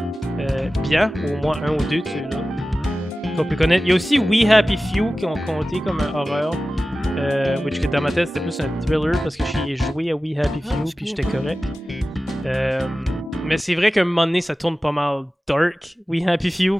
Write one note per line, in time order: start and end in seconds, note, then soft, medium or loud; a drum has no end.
0.00 0.56 C4 medium
0.00 0.56 D4 medium
0.00 0.56 F4 medium
0.00 0.56 G4 medium
0.00 0.72 F5 medium
0.12 muted clean electric guitar stroke soft
0.12 snare soft
0.22 0.45 A#1 loud
0.22 0.41 F3 medium
0.22 0.41 A#3 medium
0.22 0.41 D4 medium
0.22 0.41 G4 medium
0.22 closed hi-hat medium
0.49 0.75 A#1 medium
0.49 muted clean electric guitar stroke soft
0.49 kick medium
0.49 closed hi-hat medium
0.49 low conga medium
0.64 muted clean electric guitar stroke soft
0.64 high conga medium
0.75 0.98 F1 loud
0.75 0.93 E3 medium
0.75 1.53 A3 medium
0.75 0.93 A3 medium
0.75 1.53 C4 medium
0.75 0.93 C4 medium
0.75 1.53 E4 medium
0.75 1.54 G4 medium
0.75 0.94 G4 loud
0.75 kick loud
0.75 closed hi-hat medium
1.01 muted clean electric guitar stroke soft
1.01 closed hi-hat medium
1.01 low conga medium
1.15 1.38 F2 medium
1.15 1.29 G4 medium
1.15 high conga medium
1.19 1.29 A3 soft
1.19 1.29 C4 medium
1.27 muted clean electric guitar stroke soft
1.27 closed hi-hat medium
1.42 1.53 F1 medium
1.42 muted clean electric guitar stroke soft
1.54 1.69 E3 medium
1.54 1.69 A3 medium
1.54 1.70 C4 medium
1.54 1.69 G4 medium
1.54 muted slap bass stroke soft
1.54 closed hi-hat medium
1.54 low conga medium
1.67 1.78 A#1 medium
1.67 muted clean electric guitar stroke soft
1.78 1.93 C2 medium
1.78 1.96 F3 medium
1.78 2.01 A#3 medium
1.78 2.01 D4 medium
1.78 2.01 F4 medium
1.78 2.01 G4 medium
1.78 kick medium
1.78 snare medium
1.78 closed hi-hat medium
1.78 high conga medium
1.82 1.96 A#3 medium
1.82 1.95 D4 medium
1.82 1.95 G4 medium
1.94 2.07 A#3 soft
1.94 2.07 D4 soft
1.94 2.07 G4 soft
1.94 muted slap bass stroke soft
2.05 2.19 G2 medium
2.05 2.65 A#3 medium
2.05 2.65 D4 medium
2.05 2.65 F4 medium
2.05 2.66 A4 medium
2.05 2.21 G5 medium
2.05 muted clean electric guitar stroke soft
2.05 closed hi-hat medium
2.22 2.34 E5 medium
2.22 muted clean electric guitar stroke soft
2.31 2.55 C2 medium
2.31 2.50 F3 medium
2.31 2.50 A#3 medium
2.31 2.50 D4 medium
2.31 2.50 G4 medium
2.31 2.48 F5 medium
2.31 closed hi-hat medium
2.50 2.60 G5 medium
2.57 2.84 C2 medium
2.57 2.74 A5 loud
2.57 muted clean electric guitar stroke soft
2.57 high tom medium
2.57 low conga medium
2.73 2.86 A#5 medium
2.73 muted clean electric guitar stroke soft
2.73 kick medium
2.73 high conga medium
2.84 3.07 F2 medium
2.84 3.01 F3 medium
2.84 3.02 G#3 medium
2.84 3.63 G#3 medium
2.84 3.01 C4 medium
2.84 3.61 C4 medium
2.84 3.62 F4 medium
2.84 3.02 G#4 medium
2.84 3.63 G#4 medium
2.84 3.00 G#5 medium
2.84 kick loud
2.84 closed hi-hat medium
2.84 crash medium
3.01 3.12 C5 medium
3.10 3.26 F5 medium
3.10 muted clean electric guitar stroke soft
3.10 closed hi-hat medium
3.23 3.47 F3 medium
3.23 3.36 G#3 soft
3.23 3.36 C4 soft
3.23 3.36 G#4 medium
3.23 3.38 G#5 loud
3.23 high conga medium
3.37 3.53 G5 loud
3.37 muted clean electric guitar stroke soft
3.37 closed hi-hat medium
3.50 3.61 C2 medium
3.50 muted clean electric guitar stroke soft
3.62 3.78 F3 medium
3.62 3.77 A#3 medium
3.62 4.06 C4 medium
3.62 4.06 D4 medium
3.62 3.76 D4 medium
3.62 4.07 F4 medium
3.62 4.06 G4 medium
3.62 3.76 G4 medium
3.62 muted slap bass stroke soft
3.62 kick loud
3.62 closed hi-hat medium
3.62 low conga medium
3.77 4.00 F2 medium
3.77 muted clean electric guitar stroke soft
3.89 snare loud
3.89 closed hi-hat medium
3.89 high conga medium
4.03 4.14 A#3 soft
4.03 4.14 D4 soft
4.03 4.15 G4 medium
4.03 muted slap bass stroke soft
4.15 4.28 F2 medium
4.15 4.75 C4 medium
4.15 4.75 D4 medium
4.15 4.75 F4 medium
4.15 4.75 A#4 medium
4.15 muted clean electric guitar stroke soft
4.15 closed hi-hat medium
4.31 muted clean electric guitar stroke soft
4.40 4.64 A#1 medium
4.40 4.59 F3 medium
4.40 4.59 A#3 medium
4.40 4.59 D4 medium
4.40 4.59 G4 medium
4.40 4.57 D5 medium
4.40 closed hi-hat medium
4.59 4.69 E5 medium
4.67 4.94 A#1 medium
4.67 4.83 F5 medium
4.67 muted clean electric guitar stroke soft
4.67 kick medium
4.67 closed hi-hat medium
4.67 low conga medium
4.82 4.96 F#5 medium
4.82 muted clean electric guitar stroke soft
4.82 high conga medium
4.94 5.17 F1 medium
4.94 5.12 E3 medium
4.94 5.72 A3 medium
4.94 5.12 A3 medium
4.94 5.73 C4 medium
4.94 5.12 C4 medium
4.94 5.72 E4 medium
4.94 5.72 G4 medium
4.94 5.12 G4 medium
4.94 kick loud
4.94 closed hi-hat medium
4.98 5.10 G5 loud
5.13 5.22 C5 medium
5.20 5.36 E5 medium
5.20 muted clean electric guitar stroke soft
5.20 closed hi-hat medium
5.35 5.58 F2 medium
5.35 5.46 A3 soft
5.35 5.46 C4 soft
5.35 5.46 G4 medium
5.35 5.48 G5 medium
5.35 high conga medium
5.47 muted clean electric guitar stroke soft
5.47 closed hi-hat medium
5.51 5.63 A5 medium
5.61 5.72 F1 medium
5.61 5.75 A#5 medium
5.61 muted clean electric guitar stroke soft
5.73 5.88 E3 medium
5.73 5.88 A3 medium
5.73 5.88 C4 medium
5.73 5.88 G4 medium
5.73 5.88 C6 medium
5.73 closed hi-hat medium
5.73 low conga medium
5.88 5.98 C2 medium
5.88 6.01 C#6 loud
5.88 muted clean electric guitar stroke soft
5.99 6.12 C2 medium
5.99 6.14 F3 medium
5.99 6.21 A#3 medium
5.99 6.13 A#3 medium
5.99 6.21 D4 medium
5.99 6.13 D4 medium
5.99 6.21 F4 medium
5.99 6.21 G4 medium
5.99 6.12 G4 medium
5.99 6.39 D6 loud
5.99 kick medium
5.99 snare loud
5.99 closed hi-hat medium
5.99 high conga medium
6.14 6.24 A#3 soft
6.14 6.25 D4 soft
6.14 6.25 G4 medium
6.25 6.39 G2 medium
6.25 6.85 A#3 medium
6.25 6.85 D4 medium
6.25 6.85 F4 medium
6.25 6.85 A#4 medium
6.25 muted clean electric guitar stroke soft
6.25 closed hi-hat medium
6.41 6.53 C6 medium
6.41 muted clean electric guitar stroke soft
6.41 snare soft
6.52 6.75 C2 medium
6.52 6.69 F3 medium
6.52 6.69 A#3 medium
6.52 6.69 D4 medium
6.52 6.69 G4 medium
6.52 6.67 A#5 medium
6.52 closed hi-hat medium
6.69 6.79 C6 loud
6.78 7.04 C2 medium
6.78 6.92 A5 medium
6.78 muted clean electric guitar stroke soft
6.78 kick medium
6.78 closed hi-hat medium
6.78 low conga medium
6.93 7.05 G5 medium
6.93 muted clean electric guitar stroke soft
6.93 high conga medium
7.03 7.27 F2 loud
7.03 7.22 F3 medium
7.03 7.82 G#3 medium
7.03 7.22 G#3 medium
7.03 7.82 C4 medium
7.03 7.22 C4 medium
7.03 7.83 F4 medium
7.03 7.22 G#4 medium
7.03 7.83 G#4 medium
7.03 7.20 G#5 medium
7.03 kick loud
7.03 closed hi-hat medium
7.21 7.31 G5 medium
7.30 7.45 F5 medium
7.30 muted clean electric guitar stroke soft
7.30 closed hi-hat medium
7.45 7.68 F3 medium
7.45 7.57 G#3 soft
7.45 7.57 C4 medium
7.45 7.57 G#4 medium
7.45 7.58 E5 medium
7.45 high conga medium
7.56 9.11 D5 medium
7.56 muted clean electric guitar stroke soft
7.56 closed hi-hat medium
7.71 7.81 F2 medium
7.71 muted clean electric guitar stroke soft
7.82 7.98 F3 medium
7.82 7.98 A#3 medium
7.82 8.26 C4 medium
7.82 8.27 D4 medium
7.82 7.99 D4 medium
7.82 8.27 F4 medium
7.82 8.27 G4 medium
7.82 7.98 G4 medium
7.82 muted slap bass stroke soft
7.82 kick loud
7.82 closed hi-hat medium
7.82 low conga medium
7.97 8.20 F2 medium
7.97 muted clean electric guitar stroke soft
8.08 snare loud
8.08 closed hi-hat medium
8.08 high conga medium
8.23 8.36 A#3 medium
8.23 8.36 D4 medium
8.23 8.36 G4 medium
8.23 muted slap bass stroke soft
8.34 8.48 F2 medium
8.34 8.94 C4 medium
8.34 8.94 D4 medium
8.34 8.94 F4 medium
8.34 8.94 A#4 medium
8.34 muted clean electric guitar stroke medium
8.34 closed hi-hat medium
8.50 muted clean electric guitar stroke soft
8.50 snare soft
8.61 8.84 A#1 loud
8.61 8.79 F3 medium
8.61 8.79 A#3 medium
8.61 8.79 D4 loud
8.61 8.79 G4 loud
8.61 closed hi-hat medium
8.87 9.13 A#1 medium
8.87 muted clean electric guitar stroke soft
8.87 kick medium
8.87 closed hi-hat medium
8.87 low conga medium
9.02 muted clean electric guitar stroke medium
9.02 high conga medium
9.12 9.24 F2 medium
9.12 9.24 C4 medium
9.12 9.24 C4 loud
9.12 9.24 E4 loud
9.12 9.23 F4 loud
9.12 9.24 F4 loud
9.12 9.22 F5 medium
9.12 9.22 A5 loud
9.12 9.22 C6 loud
9.12 kick medium
9.12 snare medium
9.12 low conga loud
9.16 9.24 E4 loud
9.39 9.50 F2 medium
9.39 9.50 C4 medium
9.39 9.50 C4 loud
9.39 9.50 E4 loud
9.39 9.50 E4 medium
9.39 9.50 F4 medium
9.39 9.49 F5 medium
9.39 9.49 A5 medium
9.39 9.49 C6 loud
9.39 kick medium
9.39 snare medium
9.39 low conga medium
9.54 9.63 F2 loud
9.54 9.62 C4 loud
9.54 9.63 C4 medium
9.54 9.62 E4 medium
9.54 9.63 E4 loud
9.54 9.62 F4 loud
9.54 9.63 F4 loud
9.54 9.62 F5 loud
9.54 9.62 A5 loud
9.54 9.62 C6 loud
9.54 kick medium
9.54 snare medium
9.54 low conga loud
9.80 9.89 F2 medium
9.80 9.89 C4 medium
9.80 9.89 E4 medium
9.80 9.89 E4 loud
9.80 9.89 F4 medium
9.80 9.89 F4 loud
9.80 9.88 F5 medium
9.80 9.87 A5 loud
9.80 9.88 C6 loud
9.80 kick medium
9.80 snare medium
9.80 low conga medium
10.43 10.55 A#1 loud
10.43 10.54 A3 loud
10.43 10.54 A#3 loud
10.43 10.55 A#3 loud
10.43 10.54 D4 loud
10.43 10.55 D4 loud
10.43 10.55 F4 loud
10.43 10.54 F5 medium
10.43 10.54 A5 medium
10.43 10.54 A#5 medium
10.43 kick loud
10.43 snare loud
10.43 low conga loud
10.70 10.81 A#1 loud
10.70 10.80 A3 loud
10.70 10.81 A#3 medium
10.70 10.80 D4 loud
10.70 10.81 D4 loud
10.70 10.81 F4 loud
10.70 10.80 F5 loud
10.70 10.81 A5 loud
10.70 10.80 A#5 loud
10.70 kick medium
10.70 snare medium
10.70 low conga loud
11.22 11.46 C2 medium
11.22 11.38 E3 medium
11.22 12.01 G3 medium
11.22 11.38 A#3 medium
11.22 12.01 A#3 medium
11.22 11.38 D4 medium
11.22 12.02 D4 medium
11.22 12.02 E4 medium
11.22 11.38 G4 medium
11.22 kick medium
11.22 crash medium
11.39 muted clean electric guitar stroke soft
11.49 muted clean electric guitar stroke soft
11.49 closed hi-hat medium
11.49 high conga medium
11.62 11.73 C2 medium
11.62 11.75 A#3 soft
11.62 11.75 D4 soft
11.62 11.75 G4 soft
11.62 kick medium
11.75 muted slap bass stroke soft
11.75 muted clean electric guitar stroke soft
11.75 closed hi-hat medium
11.89 12.00 C3 medium
11.89 high conga medium
12.01 12.16 E3 medium
12.01 12.15 A#3 medium
12.01 12.15 D4 medium
12.01 12.14 G4 medium
12.01 kick medium
12.01 closed hi-hat medium
12.01 low conga medium
12.15 12.49 C2 medium
12.15 muted clean electric guitar stroke soft
12.15 high conga medium
12.27 12.42 E3 medium
12.27 12.43 A#3 medium
12.27 12.43 D4 medium
12.27 12.42 G4 medium
12.27 snare medium
12.27 closed hi-hat medium
12.43 muted clean electric guitar stroke soft
12.43 high conga medium
12.54 12.67 C2 medium
12.54 muted clean electric guitar stroke soft
12.54 closed hi-hat medium
12.70 snare soft
12.79 13.03 C2 medium
12.79 12.95 E3 medium
12.79 12.95 A#3 medium
12.79 12.94 D4 medium
12.79 12.94 G4 medium
12.79 closed hi-hat medium
12.96 muted clean electric guitar stroke soft
13.06 13.19 A#1 medium
13.06 13.21 E3 medium
13.06 13.60 A3 medium
13.06 13.60 C4 medium
13.06 13.21 C4 medium
13.06 13.60 D4 medium
13.06 13.21 D4 medium
13.06 13.60 E4 medium
13.06 13.21 A4 medium
13.06 kick medium
13.06 closed hi-hat soft
13.06 low conga medium
13.22 muted clean electric guitar stroke soft
13.32 13.55 A#1 medium
13.32 13.48 E3 medium
13.32 13.48 C4 medium
13.32 13.48 D4 medium
13.32 13.47 A4 medium
13.32 closed hi-hat medium
13.48 muted clean electric guitar stroke soft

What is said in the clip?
euh, bien, au moins un ou deux de ceux-là qu'on peut connaître. Il y a aussi We Happy Few qui ont compté comme un horreur, which que dans ma tête c'était plus un thriller parce que j'y ai joué à We Happy Ah, Few puis j'étais correct. Mais c'est vrai qu'à un moment donné ça tourne pas mal dark, We Happy Few,